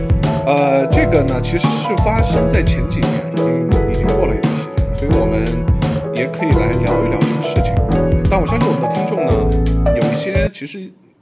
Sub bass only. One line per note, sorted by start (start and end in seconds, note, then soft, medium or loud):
0.11 0.22 D1 medium
0.93 1.55 D1 loud
1.99 2.29 D1 medium
2.34 2.83 E1 loud
2.90 3.01 D1 medium
3.72 4.34 F#1 loud
4.78 5.08 E1 medium
5.12 5.62 E1 loud
5.69 5.80 D1 medium
6.51 7.14 D1 loud
7.57 7.87 D1 loud
7.91 8.41 E1 loud
8.47 8.59 D1 loud
9.30 9.93 A1 loud
10.36 10.47 G#1 medium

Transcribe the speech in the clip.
呃，这个呢其实是发生在前几天，已经已经过了一段时间了，所以我们也可以来聊一聊这个事情。但我相信我们的听众呢，有一些其实